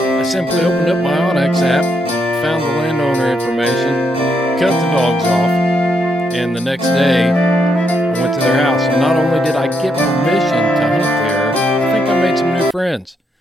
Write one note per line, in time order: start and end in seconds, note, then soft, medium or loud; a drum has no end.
0.00 0.28 C3 soft
0.00 0.30 C3 medium
0.00 0.24 G3 soft
0.00 0.47 C4 soft
0.00 0.24 G4 medium
0.00 0.49 G4 soft
0.00 0.51 E5 medium
0.24 tambourine soft
0.47 2.05 F3 medium
0.47 1.51 A3 soft
0.47 1.52 A3 medium
0.47 1.52 C4 soft
0.47 1.52 F4 soft
0.47 1.52 F4 medium
0.47 0.59 C5 medium
0.47 tambourine medium
0.51 2.05 F3 soft
0.58 0.67 A#4 medium
0.65 1.03 C5 medium
1.03 1.42 D5 medium
1.43 1.55 E5 medium
1.53 2.05 A3 soft
1.53 2.11 A3 medium
1.53 2.06 C4 soft
1.53 2.07 F4 soft
1.53 2.08 F4 medium
1.53 2.07 F5 medium
1.53 tambourine soft
1.82 tambourine medium
2.06 3.63 A#2 medium
2.06 3.62 A#2 medium
2.06 2.57 A#3 soft
2.06 2.61 A#3 medium
2.06 2.58 D4 soft
2.06 2.59 F4 soft
2.06 2.60 F4 medium
2.06 2.60 D5 medium
2.06 tambourine medium
2.58 3.61 A#3 soft
2.58 3.64 A#3 medium
2.58 3.62 D4 soft
2.58 3.62 F4 soft
2.58 2.67 G4 medium
2.58 3.38 A#4 medium
2.66 3.64 F4 medium
3.14 tambourine soft
3.40 tambourine soft
3.63 4.15 C3 medium
3.63 4.14 C3 soft
3.63 4.13 A#3 soft
3.63 4.15 A#3 medium
3.63 4.15 C4 soft
3.63 4.16 F4 soft
3.63 4.20 F4 medium
3.63 4.14 C5 medium
3.63 tambourine medium
4.15 4.66 C3 soft
4.15 4.72 C3 medium
4.15 4.66 A#3 soft
4.15 4.67 C4 soft
4.15 4.68 E4 soft
4.15 4.70 E4 medium
4.15 4.56 D5 medium
4.19 4.70 A#3 medium
4.58 4.72 E5 medium
4.67 5.23 E3 medium
4.67 5.20 E3 soft
4.67 5.20 A#3 soft
4.67 5.20 C4 soft
4.67 5.21 E4 soft
4.67 5.22 E4 medium
4.67 5.23 G5 medium
4.71 5.26 A#3 medium
4.71 tambourine soft
4.97 tambourine medium
5.19 6.77 A3 soft
5.19 6.78 C4 soft
5.19 6.78 F4 soft
5.19 6.54 F4 medium
5.19 6.28 F5 medium
5.24 6.59 F3 soft
5.24 6.60 F3 medium
5.24 6.57 A3 medium
5.24 tambourine medium
6.30 tambourine soft
6.57 tambourine soft
6.79 8.37 F3 medium
6.79 8.35 A3 medium
6.79 7.84 A3 medium
6.79 8.35 C4 medium
6.79 7.38 C4 medium
6.79 8.36 F4 soft
6.79 7.32 C5 medium
6.84 tambourine medium
7.34 7.77 D4 medium
7.34 7.74 D5 medium
7.75 7.88 E4 medium
7.75 7.87 E5 medium
7.88 8.40 A3 medium
7.88 8.13 F4 medium
7.88 7.94 F5 medium
7.88 tambourine medium
8.13 8.40 E4 medium
8.13 8.19 E5 medium
8.13 tambourine medium
8.38 9.99 C3 medium
8.38 9.94 C3 medium
8.38 8.92 E3 medium
8.38 8.89 C4 medium
8.38 8.92 D4 medium
8.38 8.90 E4 medium
8.38 8.94 D5 loud
8.38 tambourine medium
8.90 9.99 E3 medium
8.90 9.93 C4 medium
8.90 9.70 C4 medium
8.90 9.94 E4 medium
8.90 9.72 C5 medium
9.45 tambourine medium
9.72 tambourine medium
9.95 11.51 D3 medium
9.95 11.54 D3 medium
9.95 10.98 F3 medium
9.95 11.02 F3 medium
9.95 10.98 A3 medium
9.95 10.24 D4 medium
9.95 10.04 D5 loud
9.95 tambourine medium
10.23 10.49 F4 medium
10.23 10.50 F5 loud
10.50 10.88 E4 medium
10.50 10.89 E5 loud
10.89 11.02 F4 medium
10.89 10.96 F5 medium
11.00 11.56 F3 medium
11.00 11.52 A3 medium
11.00 11.56 D4 medium
11.00 11.53 F4 medium
11.00 11.54 D5 medium
11.00 tambourine medium
11.29 tambourine medium
11.53 12.71 C3 medium
11.53 12.07 G3 medium
11.53 12.05 C4 medium
11.53 12.05 F4 medium
11.53 11.80 G4 medium
11.53 11.79 G5 loud
11.53 tambourine medium
11.80 12.07 E4 medium
11.80 12.06 E5 medium
12.06 12.59 G3 medium
12.06 12.57 C4 medium
12.06 12.58 F4 medium
12.06 12.59 F4 medium
12.06 12.61 F5 loud
12.58 12.71 G3 medium
12.58 12.71 C4 medium
12.58 12.71 E4 medium
12.58 12.71 G4 soft
12.58 12.71 E5 medium
12.58 tambourine medium